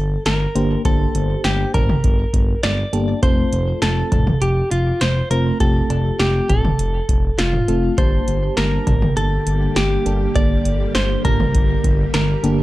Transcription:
0.00 0.17 G1 medium
0.00 0.26 A4 loud
0.26 0.47 G1 loud
0.26 0.81 A#4 loud
0.26 snare loud
0.26 closed hi-hat medium
0.55 0.76 G1 loud
0.55 0.82 A#3 medium
0.55 0.82 D4 medium
0.55 0.82 G4 medium
0.55 0.82 C5 medium
0.55 closed hi-hat medium
0.85 1.06 G1 loud
0.85 1.90 A#3 medium
0.85 1.90 D4 medium
0.85 1.90 G4 medium
0.85 1.44 A4 loud
0.85 1.90 C5 medium
0.85 kick loud
0.85 closed hi-hat medium
1.15 1.36 G1 loud
1.15 closed hi-hat medium
1.44 1.65 G1 loud
1.44 1.74 G4 loud
1.44 snare loud
1.44 closed hi-hat medium
1.74 1.95 G1 loud
1.74 2.63 A#4 loud
1.74 kick medium
1.74 closed hi-hat medium
1.74 mid tom loud
1.74 cowbell medium
1.89 mid tom loud
2.04 2.25 G1 loud
2.04 kick loud
2.04 closed hi-hat medium
2.34 2.54 G1 loud
2.34 kick medium
2.34 closed hi-hat medium
2.63 2.84 G1 medium
2.63 3.22 D5 loud
2.63 snare loud
2.63 closed hi-hat medium
2.93 3.14 G1 loud
2.93 3.19 A#3 medium
2.93 3.19 D4 medium
2.93 3.19 G4 medium
2.93 3.19 A4 medium
2.93 closed hi-hat medium
3.23 3.44 F1 loud
3.23 4.27 A3 medium
3.23 4.27 C4 medium
3.23 4.27 F4 medium
3.23 4.27 A4 medium
3.23 3.82 C5 loud
3.23 kick loud
3.23 closed hi-hat medium
3.52 3.73 F1 loud
3.52 closed hi-hat medium
3.82 4.03 F1 loud
3.82 4.43 A4 loud
3.82 snare loud
3.82 closed hi-hat medium
4.12 4.33 F1 loud
4.12 kick medium
4.12 closed hi-hat medium
4.12 mid tom loud
4.12 cowbell medium
4.27 mid tom loud
4.42 4.62 F1 loud
4.42 4.71 G4 loud
4.42 closed hi-hat medium
4.71 4.92 F1 loud
4.71 5.02 F4 medium
4.71 closed hi-hat medium
5.01 5.22 F1 loud
5.01 5.30 C5 loud
5.01 snare loud
5.01 closed hi-hat medium
5.31 5.51 F1 loud
5.31 5.57 A3 medium
5.31 5.57 C4 medium
5.31 5.57 F4 medium
5.31 5.60 A#4 loud
5.31 5.57 C5 medium
5.31 closed hi-hat medium
5.60 5.81 F1 loud
5.60 6.65 A3 medium
5.60 6.65 C4 medium
5.60 6.65 F4 medium
5.60 6.65 G4 medium
5.60 6.22 A4 loud
5.60 kick loud
5.60 closed hi-hat medium
5.90 6.11 F1 loud
5.90 closed hi-hat medium
5.90 cowbell medium
6.19 6.41 F1 loud
6.19 6.50 G4 loud
6.19 snare loud
6.19 closed hi-hat medium
6.49 6.70 F1 loud
6.49 7.41 A4 loud
6.49 kick medium
6.49 closed hi-hat medium
6.49 mid tom loud
6.65 mid tom loud
6.79 7.00 F1 loud
6.79 closed hi-hat medium
7.09 7.30 F1 loud
7.09 kick medium
7.09 closed hi-hat medium
7.39 7.59 F1 loud
7.39 8.00 F4 medium
7.39 snare loud
7.39 closed hi-hat medium
7.53 mid tom medium
7.68 7.89 F1 loud
7.68 7.95 A3 medium
7.68 7.95 C4 medium
7.68 7.95 F4 medium
7.68 7.95 A4 medium
7.68 closed hi-hat medium
7.98 8.19 G1 loud
7.98 12.62 D3 medium
7.98 12.62 G3 medium
7.98 12.62 A#3 medium
7.98 9.03 A#3 medium
7.98 9.03 D4 medium
7.98 12.62 G4 medium
7.98 9.03 G4 medium
7.98 8.57 C5 loud
7.98 9.03 A5 medium
7.98 kick loud
7.98 closed hi-hat medium
8.28 8.49 G1 loud
8.28 closed hi-hat medium
8.57 8.78 G1 loud
8.57 9.16 A#4 loud
8.57 snare loud
8.57 closed hi-hat medium
8.87 9.08 G1 loud
8.87 kick medium
8.87 closed hi-hat medium
8.87 mid tom loud
8.87 cowbell medium
9.02 mid tom loud
9.17 9.38 G1 loud
9.17 9.78 A4 medium
9.17 closed hi-hat medium
9.47 9.67 G1 medium
9.47 closed hi-hat medium
9.76 9.97 G1 loud
9.76 10.37 G4 medium
9.76 snare loud
9.76 closed hi-hat medium
10.06 10.27 G1 loud
10.06 10.32 A#3 medium
10.06 10.32 D4 medium
10.06 10.32 G4 medium
10.06 10.32 A4 medium
10.06 closed hi-hat medium
10.36 10.56 G1 loud
10.36 11.40 A#3 medium
10.36 11.40 D4 medium
10.36 11.40 G4 medium
10.36 11.40 A4 medium
10.36 10.95 D5 loud
10.36 kick loud
10.36 closed hi-hat medium
10.65 10.86 G1 loud
10.65 closed hi-hat medium
10.95 11.16 G1 loud
10.95 11.24 C5 loud
10.95 snare loud
10.95 closed hi-hat medium
11.25 11.46 G1 loud
11.25 12.13 A#4 loud
11.25 kick medium
11.25 closed hi-hat medium
11.25 mid tom loud
11.25 cowbell medium
11.40 mid tom loud
11.55 11.75 G1 loud
11.55 kick loud
11.55 closed hi-hat medium
11.84 12.05 G1 loud
11.84 kick medium
11.84 closed hi-hat medium
12.14 12.35 G1 loud
12.14 12.62 A#4 loud
12.14 snare loud
12.14 closed hi-hat medium
12.43 12.62 G1 loud
12.43 12.62 A#3 medium
12.43 12.62 D4 medium
12.43 12.62 G4 medium
12.43 12.62 A4 medium
12.43 closed hi-hat medium

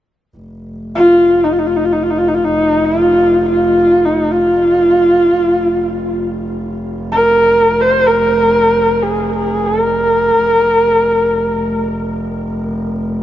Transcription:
0.37 5.41 F1 medium
0.95 1.45 F4 medium
1.44 1.54 D#4 medium
1.53 1.60 F4 medium
1.59 1.68 D#4 medium
1.67 1.78 F4 medium
1.76 1.86 D#4 medium
1.85 1.94 F4 medium
1.93 2.04 D#4 medium
2.03 2.12 F4 medium
2.10 2.20 D#4 medium
2.19 2.30 F4 medium
2.28 2.36 D#4 medium
2.34 2.46 F4 medium
2.44 2.86 D#4 medium
2.85 3.48 F4 medium
3.49 4.07 F4 medium
4.05 4.34 D#4 medium
4.32 6.16 F4 medium
5.42 10.44 F1 medium
7.12 7.83 A#4 medium
7.81 8.08 C5 medium
8.06 9.04 A#4 medium
9.03 9.36 G#4 medium
9.36 9.67 G#4 medium
9.66 11.91 A#4 medium
10.44 13.22 F1 medium

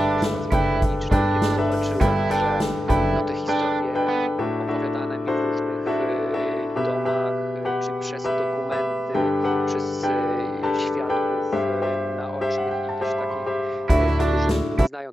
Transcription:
0.00 0.36 G1 loud
0.00 0.49 G2 medium
0.00 0.49 D3 medium
0.00 0.21 D4 medium
0.00 0.52 D4 medium
0.00 0.53 A4 medium
0.00 0.53 B4 medium
0.00 0.45 E5 loud
0.00 0.54 G5 loud
0.22 snare loud
0.22 closed hi-hat medium
0.51 1.08 F#1 medium
0.51 1.04 D4 medium
0.51 0.80 E4 medium
0.51 1.04 A4 medium
0.51 1.05 B4 medium
0.51 1.05 G5 medium
0.51 kick loud
0.51 closed hi-hat medium
0.82 kick medium
0.82 closed hi-hat medium
1.11 1.97 G1 loud
1.11 1.55 D4 medium
1.11 1.51 D4 medium
1.11 1.51 A4 medium
1.11 1.51 B4 medium
1.11 1.51 G5 loud
1.11 kick loud
1.11 closed hi-hat medium
1.42 snare loud
1.42 closed hi-hat medium
1.58 1.95 D4 medium
1.58 1.95 A4 medium
1.58 1.95 B4 medium
1.58 1.95 E5 loud
1.71 open hi-hat medium
2.00 2.73 G1 loud
2.00 2.86 G2 medium
2.00 2.86 D3 medium
2.00 2.27 D4 medium
2.00 2.29 E4 medium
2.00 2.27 A4 medium
2.00 2.27 B4 medium
2.00 2.27 G5 medium
2.00 kick loud
2.00 closed hi-hat medium
2.30 2.82 D4 medium
2.30 2.59 D4 medium
2.30 2.82 A4 medium
2.30 2.83 B4 medium
2.30 2.83 G5 medium
2.30 closed hi-hat medium
2.60 snare loud
2.60 closed hi-hat medium
2.89 3.18 F#1 loud
2.89 3.41 D4 medium
2.89 3.18 E4 medium
2.89 3.41 A4 medium
2.89 3.42 B4 medium
2.89 3.42 G5 medium
2.89 kick loud
2.89 closed hi-hat medium
3.48 3.88 D4 medium
3.48 3.77 D4 medium
3.48 3.88 A4 medium
3.48 3.88 B4 medium
3.48 3.88 G5 medium
3.95 4.32 D4 medium
3.95 4.32 A4 medium
3.95 4.33 B4 medium
3.95 4.33 G5 loud
4.08 4.24 B3 medium
4.38 5.24 A2 medium
4.38 4.64 D4 medium
4.38 4.65 E4 medium
4.38 4.65 F#4 medium
4.38 4.65 A4 medium
4.38 4.65 E5 medium
4.68 5.20 D4 medium
4.68 5.20 E4 medium
4.68 5.20 F#4 medium
4.68 5.20 A4 medium
4.68 5.20 E5 medium
5.27 5.79 D4 medium
5.27 5.79 E4 medium
5.27 5.79 F#4 medium
5.27 5.80 A4 medium
5.27 5.80 C5 medium
5.86 6.26 D4 medium
5.86 6.26 E4 medium
5.86 6.26 F#4 medium
5.86 6.26 A4 medium
5.86 6.26 E5 medium
6.33 6.70 D4 medium
6.33 6.70 E4 medium
6.33 6.71 F#4 medium
6.33 6.71 A4 medium
6.33 6.71 E5 medium
6.76 7.61 B2 medium
6.76 7.02 G4 medium
6.76 7.02 B4 medium
6.76 7.02 E5 medium
7.05 7.57 G4 medium
7.05 7.58 B4 medium
7.05 7.58 E5 medium
7.65 8.17 G4 medium
7.65 8.17 B4 medium
7.65 8.17 F#5 medium
8.24 8.64 G4 medium
8.24 8.64 B4 medium
8.24 8.64 E5 loud
8.71 9.08 G4 medium
8.71 9.08 B4 medium
8.71 9.09 E5 loud
9.14 9.99 G2 medium
9.14 9.99 D3 medium
9.14 9.40 D4 medium
9.14 9.40 G4 medium
9.14 9.40 A4 medium
9.14 9.40 B4 medium
9.14 9.40 G5 medium
9.44 9.96 D4 medium
9.44 9.96 G4 medium
9.44 9.96 A4 medium
9.44 9.96 B4 medium
9.44 9.96 F#5 medium
10.03 10.55 D4 medium
10.03 10.55 G4 medium
10.03 10.55 A4 medium
10.03 10.55 B4 medium
10.03 10.55 G5 loud
10.63 11.02 D4 medium
10.63 11.02 G4 medium
10.63 11.02 A4 medium
10.63 11.02 B4 medium
10.63 11.02 A5 medium
11.09 11.46 D4 medium
11.09 11.46 G4 medium
11.09 11.46 A4 medium
11.09 11.46 B4 medium
11.09 11.46 G5 loud
11.52 12.37 G2 medium
11.52 11.78 G4 medium
11.52 11.78 C5 medium
11.52 11.78 E5 medium
11.82 12.33 G4 medium
11.82 12.33 C5 medium
11.82 12.34 E5 medium
12.41 12.93 G4 medium
12.41 12.93 C5 medium
12.41 12.93 E5 loud
12.58 12.70 F#5 medium
12.71 12.86 G5 medium
12.89 13.16 A5 medium
13.01 13.40 G4 medium
13.01 13.40 C5 medium
13.01 13.40 E5 loud
13.18 13.30 B5 medium
13.30 13.85 C6 medium
13.46 13.84 G4 medium
13.46 13.84 C5 medium
13.46 13.84 E5 medium
13.89 14.62 D2 loud
13.89 14.74 A2 medium
13.89 14.15 D4 medium
13.89 14.18 E4 loud
13.89 14.15 E4 medium
13.89 14.15 F#4 medium
13.89 14.16 A4 medium
13.89 14.15 E5 medium
13.89 kick loud
13.89 closed hi-hat medium
14.07 snare soft
14.19 14.47 D4 medium
14.19 14.71 D4 medium
14.19 14.71 E4 medium
14.19 14.71 F#4 medium
14.19 14.71 A4 medium
14.19 14.72 E5 medium
14.19 closed hi-hat medium
14.49 snare loud
14.49 closed hi-hat loud
14.79 14.88 C2 medium
14.79 14.88 D4 medium
14.79 14.88 E4 medium
14.79 14.88 F#4 medium
14.79 14.88 A4 medium
14.79 14.88 E5 medium
14.79 kick medium
14.79 closed hi-hat medium

